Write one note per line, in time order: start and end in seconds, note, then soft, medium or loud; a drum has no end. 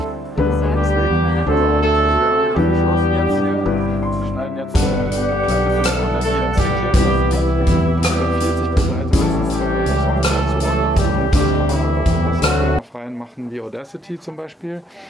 0.00 0.34 D3 soft
0.00 0.36 G3 soft
0.00 0.11 A3 medium
0.00 0.35 C4 medium
0.00 0.37 D4 soft
0.00 0.35 E4 medium
0.00 0.38 E4 medium
0.00 0.11 A4 medium
0.00 0.38 C5 medium
0.38 1.06 D2 medium
0.38 1.43 D3 medium
0.38 1.47 G3 medium
0.38 1.47 B3 medium
0.38 1.45 D4 medium
0.38 1.47 B4 medium
0.76 1.44 G3 medium
0.76 1.44 B3 medium
0.76 1.44 D4 medium
0.76 1.44 G4 medium
1.10 1.44 E2 medium
1.47 2.16 D2 medium
1.47 2.52 D3 medium
1.47 1.81 A3 medium
1.47 2.56 A3 medium
1.47 1.83 C4 medium
1.47 2.56 D4 soft
1.47 2.57 F#4 soft
1.47 1.83 F#4 medium
1.47 1.81 A4 medium
1.47 2.57 C5 medium
1.82 2.52 A3 medium
1.82 2.53 C4 medium
1.82 2.53 F#4 medium
1.82 2.52 A4 medium
2.55 3.25 E2 medium
2.55 3.62 E3 soft
2.55 2.63 F#3 soft
2.55 4.02 G3 medium
2.55 3.99 B3 medium
2.55 3.66 D4 soft
2.55 3.99 D4 medium
2.55 3.64 E4 soft
2.55 4.02 G4 medium
2.55 3.65 B4 medium
2.63 3.64 G3 medium
3.29 3.63 G2 medium
3.65 4.35 G1 medium
3.65 4.71 G2 medium
3.65 4.75 C3 medium
3.65 4.72 G3 medium
3.65 4.75 E4 medium
3.65 3.72 B4 medium
3.73 4.79 G4 medium
4.03 4.36 C6 medium
4.39 4.73 E5 medium
4.74 5.44 G1 medium
4.74 5.81 G2 medium
4.74 6.90 D3 medium
4.74 6.90 G3 medium
4.74 6.90 B3 medium
4.74 6.90 D4 medium
4.74 4.82 A4 soft
4.74 6.90 F#5 medium
4.74 kick medium
4.74 closed hi-hat medium
4.83 6.93 B4 medium
5.12 6.19 B3 medium
5.12 6.19 D4 medium
5.12 closed hi-hat soft
5.16 5.83 G3 medium
5.16 5.83 G4 medium
5.48 6.90 B1 medium
5.48 closed hi-hat soft
5.84 6.22 A3 medium
5.84 6.22 A4 medium
5.84 cross-stick medium
5.84 closed hi-hat medium
6.21 6.56 A3 medium
6.21 6.56 A4 medium
6.21 closed hi-hat soft
6.57 6.94 G3 medium
6.57 6.94 G4 medium
6.57 kick medium
6.57 closed hi-hat soft
6.93 7.63 C2 medium
6.93 7.99 C3 soft
6.93 9.09 C3 soft
6.93 9.09 E3 medium
6.93 9.09 G3 soft
6.93 7.29 G3 medium
6.93 9.09 B3 soft
6.93 7.32 B3 medium
6.93 7.01 D4 soft
6.93 7.31 E4 medium
6.93 9.09 G4 medium
6.93 7.29 G4 medium
6.93 9.10 B4 medium
6.93 kick medium
6.93 closed hi-hat medium
7.00 9.12 E4 soft
7.31 8.05 E3 medium
7.31 8.05 G3 medium
7.31 8.05 B3 soft
7.31 8.05 E4 medium
7.31 closed hi-hat soft
7.67 9.14 E2 medium
7.67 kick medium
7.67 closed hi-hat soft
8.03 8.83 G3 medium
8.03 9.11 B3 medium
8.03 9.10 E4 soft
8.03 8.83 G4 medium
8.03 cross-stick medium
8.03 closed hi-hat medium
8.40 closed hi-hat soft
8.77 kick medium
8.77 closed hi-hat soft
9.13 9.82 A1 medium
9.13 10.19 A2 medium
9.13 11.29 E3 medium
9.13 11.28 G3 medium
9.13 11.29 A3 medium
9.13 11.29 C#4 medium
9.13 11.29 E4 medium
9.13 11.29 G4 medium
9.13 9.21 G#4 medium
9.13 kick medium
9.13 closed hi-hat medium
9.21 11.33 A4 medium
9.50 10.21 G3 medium
9.50 10.57 C#4 medium
9.50 10.57 E4 medium
9.50 10.21 G4 medium
9.50 closed hi-hat soft
9.86 11.28 C#2 medium
9.86 closed hi-hat soft
10.23 10.59 A3 medium
10.23 10.59 A4 medium
10.23 cross-stick medium
10.23 closed hi-hat medium
10.60 10.95 A3 medium
10.60 10.95 A4 medium
10.60 closed hi-hat soft
10.96 11.33 G3 medium
10.96 11.33 G4 medium
10.96 kick medium
10.96 closed hi-hat soft
11.33 12.02 D2 medium
11.33 12.42 D3 medium
11.33 12.39 D3 soft
11.33 11.67 G3 medium
11.33 12.41 A3 soft
11.33 12.42 C4 soft
11.33 11.70 C4 medium
11.33 12.41 D4 soft
11.33 11.40 F#4 soft
11.33 12.42 G4 medium
11.33 11.67 G4 medium
11.33 12.43 C5 medium
11.33 kick medium
11.33 closed hi-hat medium
11.40 12.46 G4 soft
11.69 12.43 E3 medium
11.69 12.39 G3 soft
11.69 12.39 C4 medium
11.69 12.43 E4 medium
11.69 closed hi-hat soft
12.06 12.40 E2 medium
12.06 kick medium
12.06 closed hi-hat soft
12.42 12.79 D2 medium
12.42 12.79 D3 soft
12.42 12.79 D3 medium
12.42 12.79 F#3 medium
12.42 12.79 A3 medium
12.42 12.79 A3 soft
12.42 12.79 A3 medium
12.42 12.79 C4 soft
12.42 12.79 C4 medium
12.42 12.79 D4 soft
12.42 12.79 F#4 medium
12.42 12.79 F#4 soft
12.42 12.79 F#4 medium
12.42 12.49 B4 soft
12.42 cross-stick medium
12.42 closed hi-hat medium
12.49 12.79 C5 medium